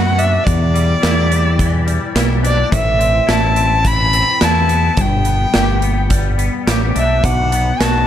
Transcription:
0.00 0.37 F#2 medium
0.00 0.47 F#3 medium
0.00 0.74 B3 medium
0.00 0.47 F#4 medium
0.00 0.20 F#5 medium
0.18 0.46 D4 medium
0.18 0.46 E5 medium
0.18 closed hi-hat medium
0.44 1.88 E2 medium
0.44 0.94 E2 medium
0.44 2.15 D5 medium
0.44 kick loud
0.44 closed hi-hat medium
0.74 1.29 G3 medium
0.74 closed hi-hat medium
1.02 1.97 E2 medium
1.02 2.14 E4 medium
1.02 snare medium
1.02 closed hi-hat medium
1.30 1.85 G3 medium
1.30 closed hi-hat medium
1.59 2.72 E3 medium
1.59 kick medium
1.59 closed hi-hat medium
1.86 2.72 G3 medium
1.86 closed hi-hat medium
2.15 2.63 B1 loud
2.15 2.72 E4 medium
2.15 snare loud
2.15 closed hi-hat medium
2.43 2.72 D4 medium
2.43 2.71 D5 medium
2.43 closed hi-hat medium
2.71 3.19 A1 medium
2.71 4.13 A2 medium
2.71 3.32 E5 medium
2.71 kick medium
2.71 closed hi-hat medium
2.99 3.55 C4 medium
2.99 closed hi-hat medium
3.27 4.22 A1 medium
3.27 4.40 E4 medium
3.27 3.88 A5 medium
3.27 snare medium
3.27 closed hi-hat medium
3.56 4.12 C4 medium
3.56 closed hi-hat medium
3.84 4.97 E3 medium
3.84 4.46 B5 loud
3.84 kick medium
3.84 closed hi-hat medium
4.13 4.98 C4 medium
4.13 closed hi-hat medium
4.41 4.89 E2 medium
4.41 4.98 E4 medium
4.41 5.02 A5 medium
4.41 snare loud
4.41 closed hi-hat medium
4.69 5.26 B3 medium
4.69 closed hi-hat medium
4.97 5.45 G1 medium
4.97 6.39 G2 medium
4.97 kick loud
4.97 closed hi-hat medium
5.01 6.12 G5 medium
5.25 5.83 B3 medium
5.25 closed hi-hat medium
5.54 6.48 G1 medium
5.54 6.66 G4 medium
5.54 snare loud
5.54 closed hi-hat medium
5.82 6.38 B3 medium
5.82 closed hi-hat medium
6.10 7.23 G3 medium
6.10 kick medium
6.10 closed hi-hat medium
6.38 7.52 B3 medium
6.38 closed hi-hat medium
6.67 6.92 A1 medium
6.67 7.23 G4 medium
6.67 snare loud
6.67 closed hi-hat medium
6.95 7.21 B1 medium
6.95 8.07 D4 medium
6.95 7.26 E5 medium
6.95 closed hi-hat medium
7.23 7.71 B1 medium
7.23 8.07 B2 medium
7.23 7.83 F#5 medium
7.23 kick loud
7.23 closed hi-hat medium
7.52 8.07 B3 medium
7.52 closed hi-hat medium
7.80 8.07 B1 medium
7.80 8.07 F#4 medium
7.80 8.07 A5 medium
7.80 snare medium
7.80 closed hi-hat medium

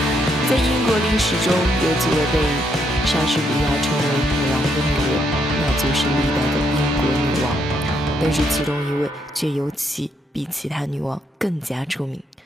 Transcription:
0.00 0.25 D3 loud
0.00 0.25 A3 loud
0.00 0.25 D4 loud
0.11 0.23 B1 medium
0.26 0.39 D2 medium
0.26 0.40 D3 medium
0.26 0.41 A3 medium
0.26 0.40 D4 medium
0.26 snare loud
0.26 open hi-hat medium
0.41 0.54 B2 medium
0.41 0.56 D3 medium
0.41 0.56 A3 medium
0.41 0.55 D4 loud
0.41 snare medium
0.56 0.78 A1 medium
0.56 0.87 A2 medium
0.56 0.88 E3 loud
0.56 0.88 A3 loud
0.56 kick loud
0.56 open hi-hat medium
0.73 open hi-hat medium
0.88 1.09 E2 medium
0.88 1.03 A2 medium
0.88 1.02 E3 medium
0.88 1.02 A3 medium
0.88 snare loud
0.88 open hi-hat medium
1.03 1.18 A2 medium
1.03 1.18 E3 medium
1.03 1.18 A3 loud
1.03 open hi-hat medium
1.11 kick medium
1.18 1.40 A1 medium
1.18 1.48 A2 loud
1.18 1.48 E3 loud
1.18 1.49 A3 loud
1.18 kick medium
1.18 open hi-hat medium
1.33 open hi-hat medium
1.49 1.59 G2 medium
1.49 1.64 A2 medium
1.49 1.64 E3 medium
1.49 1.64 A3 medium
1.49 snare loud
1.49 open hi-hat medium
1.65 1.75 B1 medium
1.65 1.80 B2 medium
1.65 1.81 F#3 loud
1.65 1.80 B3 loud
1.65 kick medium
1.65 open hi-hat soft
1.80 1.91 B1 medium
1.80 2.12 B2 medium
1.80 2.13 F#3 loud
1.80 2.11 B3 loud
1.80 open hi-hat medium
1.95 2.05 B1 medium
1.95 open hi-hat medium
2.11 2.32 B1 medium
2.11 2.25 B2 medium
2.11 2.27 F#3 medium
2.11 2.26 B3 medium
2.11 snare loud
2.11 open hi-hat medium
2.26 2.41 B2 medium
2.26 2.41 F#3 medium
2.26 2.40 B3 loud
2.26 open hi-hat soft
2.34 kick medium
2.41 2.64 B1 medium
2.41 2.72 B2 medium
2.41 2.73 F#3 medium
2.41 2.71 B3 medium
2.41 kick medium
2.41 open hi-hat medium
2.57 open hi-hat soft
2.72 2.84 B1 medium
2.72 2.86 B2 medium
2.72 2.87 F#3 medium
2.72 2.87 B3 medium
2.72 snare loud
2.72 open hi-hat medium
2.87 2.99 B1 medium
2.87 3.02 B2 medium
2.87 3.03 F#3 medium
2.87 3.03 B3 medium
2.87 open hi-hat medium
2.97 kick medium
3.03 3.26 D2 medium
3.03 3.34 D3 medium
3.03 3.34 A3 medium
3.03 3.35 D4 medium
3.03 kick medium
3.03 open hi-hat medium
3.20 open hi-hat medium
3.34 3.57 A2 medium
3.34 3.52 D3 medium
3.34 3.51 A3 medium
3.34 3.51 D4 medium
3.34 snare loud
3.34 open hi-hat medium
3.51 3.66 D3 medium
3.51 3.67 A3 medium
3.51 3.67 D4 loud
3.51 open hi-hat medium
3.59 kick medium
3.66 3.89 D2 medium
3.66 3.99 D3 medium
3.66 3.99 A3 loud
3.66 4.00 D4 medium
3.66 kick medium
3.66 open hi-hat medium
3.82 open hi-hat soft
3.99 4.21 B2 medium
3.99 4.15 D3 medium
3.99 4.14 A3 medium
3.99 4.14 D4 medium
3.99 snare loud
3.99 open hi-hat medium
4.14 4.30 D3 medium
4.14 4.30 A3 medium
4.14 4.31 D4 loud
4.14 open hi-hat soft
4.23 kick medium
4.30 4.42 D2 medium
4.30 4.63 D3 medium
4.30 4.64 A3 medium
4.30 4.64 D4 loud
4.30 kick medium
4.30 open hi-hat medium
4.46 4.59 D2 medium
4.46 open hi-hat medium
4.64 4.87 D2 medium
4.64 4.80 D3 medium
4.64 4.80 A3 medium
4.64 4.80 D4 medium
4.64 snare loud
4.64 open hi-hat medium
4.80 4.96 D3 medium
4.80 4.96 A3 medium
4.80 4.97 D4 medium
4.80 open hi-hat medium
4.89 kick medium
4.97 5.22 D2 medium
4.97 5.31 D3 medium
4.97 5.32 A3 medium
4.97 5.32 D4 medium
4.97 kick medium
4.97 snare soft
5.14 high tom medium
5.32 5.44 D2 medium
5.32 5.51 D3 medium
5.32 5.50 A3 medium
5.32 5.49 D4 medium
5.32 mid tom medium
5.50 5.62 D2 medium
5.50 5.66 D3 medium
5.50 5.67 A3 medium
5.50 5.67 D4 medium
5.50 floor tom medium
5.67 8.30 D2 medium
5.67 8.37 D3 loud
5.67 8.39 A3 medium
5.67 8.41 D4 medium
5.67 kick medium
5.67 crash medium
5.86 kick medium
5.86 crash soft
6.04 crash soft
6.23 kick medium
6.23 crash soft
6.42 crash soft
6.60 kick medium
6.60 crash soft
6.78 crash soft
6.97 kick medium
6.97 crash soft
7.15 crash soft
7.34 snare medium
7.51 high tom medium
7.70 high tom medium
7.88 mid tom medium
8.07 mid tom medium
8.25 floor tom medium
8.38 8.54 D2 medium
8.38 8.54 D3 loud
8.38 8.55 A3 loud
8.38 8.56 D4 loud
8.38 kick loud
8.38 snare medium
8.38 crash medium

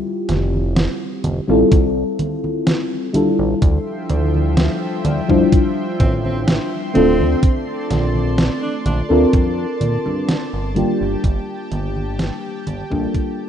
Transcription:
0.00 1.42 G3 medium
0.00 1.42 C4 medium
0.00 1.43 E4 medium
0.00 1.43 F4 medium
0.00 1.44 G4 medium
0.29 0.88 F1 loud
0.29 snare medium
0.29 closed hi-hat medium
0.29 high conga medium
0.54 high conga soft
0.76 snare loud
0.76 closed hi-hat medium
0.76 high conga soft
1.24 1.41 F1 medium
1.24 closed hi-hat medium
1.24 high conga medium
1.48 1.64 A1 loud
1.48 3.08 G3 medium
1.48 3.09 C4 medium
1.48 3.09 E4 medium
1.48 3.10 F4 medium
1.48 3.10 A4 loud
1.48 high conga soft
1.72 2.04 C2 medium
1.72 kick loud
1.72 closed hi-hat medium
1.72 high conga soft
2.19 closed hi-hat medium
2.19 high conga medium
2.44 high conga soft
2.67 snare loud
2.67 closed hi-hat medium
2.67 high conga soft
3.13 5.23 G3 medium
3.13 5.23 D4 medium
3.13 5.24 E4 medium
3.13 5.24 F4 medium
3.13 5.25 A4 medium
3.13 closed hi-hat medium
3.13 high conga medium
3.39 3.55 A1 loud
3.39 high conga soft
3.62 3.79 D2 loud
3.62 7.39 F3 medium
3.62 7.39 E5 medium
3.62 7.39 G5 medium
3.62 10.72 C6 medium
3.62 kick loud
3.62 closed hi-hat medium
3.62 high conga soft
4.10 4.69 D2 loud
4.10 closed hi-hat medium
4.10 high conga medium
4.34 high conga soft
4.57 snare loud
4.57 closed hi-hat medium
4.57 high conga soft
5.05 5.22 D2 loud
5.05 closed hi-hat medium
5.05 high conga medium
5.28 5.45 F2 loud
5.28 6.89 G3 medium
5.28 6.90 D4 medium
5.28 6.90 E4 medium
5.28 6.90 F4 medium
5.28 6.91 C5 medium
5.28 kick medium
5.28 high conga soft
5.52 kick loud
5.52 closed hi-hat medium
5.52 high conga soft
6.00 6.59 A1 medium
6.00 6.16 C4 medium
6.00 kick loud
6.00 closed hi-hat medium
6.00 high conga medium
6.25 6.40 C4 medium
6.25 high conga soft
6.48 snare loud
6.48 closed hi-hat medium
6.48 high conga soft
6.94 7.21 D1 loud
6.94 9.04 A3 medium
6.94 9.04 C4 medium
6.94 7.53 C4 loud
6.94 9.05 D4 medium
6.94 9.05 F4 medium
6.94 9.05 A4 loud
6.94 closed hi-hat medium
6.94 high conga medium
7.20 7.35 D2 loud
7.20 high conga soft
7.43 10.73 D5 medium
7.43 13.49 A5 medium
7.43 kick loud
7.43 closed hi-hat medium
7.43 high conga soft
7.91 8.50 A#1 loud
7.91 snare medium
7.91 closed hi-hat medium
7.91 high conga medium
8.15 high conga soft
8.38 snare loud
8.38 closed hi-hat medium
8.38 high conga soft
8.63 8.77 D4 medium
8.86 9.02 A#1 loud
8.86 9.02 D4 medium
8.86 closed hi-hat medium
8.86 high conga medium
9.09 9.26 D2 loud
9.09 10.70 C4 medium
9.09 10.71 D4 medium
9.09 10.71 F4 medium
9.09 10.70 A4 medium
9.09 10.72 A#4 loud
9.09 high conga soft
9.33 9.66 F2 medium
9.33 kick loud
9.33 closed hi-hat medium
9.33 high conga soft
9.81 9.98 A#2 medium
9.81 closed hi-hat medium
9.81 high conga medium
10.06 10.37 G2 medium
10.06 high conga soft
10.29 snare loud
10.29 closed hi-hat medium
10.29 high conga soft
10.53 10.85 G1 medium
10.75 12.85 G3 medium
10.75 12.85 A#3 medium
10.75 12.86 D4 medium
10.75 12.86 F4 medium
10.75 13.49 G4 medium
10.75 12.86 G4 loud
10.75 13.49 G5 medium
10.75 closed hi-hat medium
10.75 high conga medium
11.01 11.16 G1 medium
11.01 high conga soft
11.24 11.41 G1 loud
11.24 kick loud
11.24 closed hi-hat medium
11.24 high conga soft
11.71 12.31 G1 loud
11.71 closed hi-hat medium
11.71 high conga medium
11.96 high conga soft
12.19 snare loud
12.19 closed hi-hat medium
12.19 high conga soft
12.67 12.83 G1 medium
12.67 closed hi-hat medium
12.67 high conga medium
12.90 13.07 A#1 loud
12.90 13.49 G3 medium
12.90 13.49 A#3 medium
12.90 13.49 D4 medium
12.90 13.49 F4 medium
12.90 13.49 A4 medium
12.90 kick medium
12.90 high conga soft
13.14 kick loud
13.14 closed hi-hat medium
13.14 high conga soft

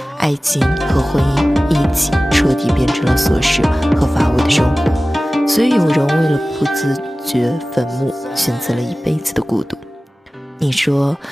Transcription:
0.61 0.89 G1 loud
0.61 3.60 D4 medium
0.61 2.12 G4 loud
0.61 3.60 G4 medium
0.61 6.61 A#4 medium
0.61 3.60 F5 medium
0.61 kick loud
0.61 closed hi-hat medium
0.80 1.18 F4 medium
0.80 closed hi-hat medium
0.90 1.17 G1 loud
0.90 kick medium
0.99 closed hi-hat medium
1.18 1.38 G1 loud
1.18 1.74 F4 medium
1.18 kick loud
1.18 closed hi-hat medium
1.37 1.48 D2 loud
1.37 1.62 D4 medium
1.37 snare loud
1.37 clap loud
1.37 closed hi-hat medium
1.46 1.55 G1 loud
1.56 1.83 G1 loud
1.56 2.37 D#4 medium
1.56 kick loud
1.56 closed hi-hat medium
1.75 2.68 F4 medium
1.75 closed hi-hat medium
1.84 2.11 G1 loud
1.84 kick medium
1.94 open hi-hat medium
2.12 2.31 G1 loud
2.12 3.06 G4 medium
2.12 kick loud
2.12 closed hi-hat medium
2.31 2.49 G1 loud
2.31 3.70 D4 loud
2.31 kick medium
2.31 closed hi-hat medium
2.50 closed hi-hat medium
2.69 2.87 G1 loud
2.69 2.87 F4 medium
2.69 kick loud
2.69 closed hi-hat medium
2.88 3.44 F4 medium
2.88 snare loud
2.88 clap loud
2.88 closed hi-hat medium
3.07 3.25 G1 loud
3.07 5.42 G4 medium
3.07 kick loud
3.07 closed hi-hat medium
3.26 3.62 G1 loud
3.26 kick medium
3.26 closed hi-hat medium
3.44 4.76 F4 medium
3.44 closed hi-hat medium
3.63 3.91 D#2 loud
3.63 3.88 D#4 medium
3.63 6.62 G4 medium
3.63 6.62 G5 medium
3.63 kick loud
3.63 closed hi-hat medium
3.82 4.26 D4 medium
3.82 closed hi-hat medium
3.92 4.19 D#2 loud
3.92 kick medium
4.01 closed hi-hat medium
4.20 4.50 D#2 loud
4.20 4.45 D#4 medium
4.20 kick loud
4.20 closed hi-hat medium
4.39 4.64 D4 medium
4.39 snare loud
4.39 clap loud
4.39 closed hi-hat medium
4.48 4.57 D#3 loud
4.58 4.85 D#2 loud
4.58 5.14 D#4 medium
4.58 kick loud
4.58 closed hi-hat medium
4.77 7.29 F4 medium
4.77 closed hi-hat medium
4.86 5.13 D#2 loud
4.86 kick loud
4.95 open hi-hat medium
5.14 5.39 D#4 medium
5.33 5.77 D4 medium
5.71 5.89 D#4 medium
5.90 8.60 D#4 medium
6.09 6.65 G4 medium
6.65 10.00 D4 medium
6.65 9.01 G4 medium
6.65 10.00 G4 medium
6.65 10.00 A#4 medium
6.65 10.00 F5 medium

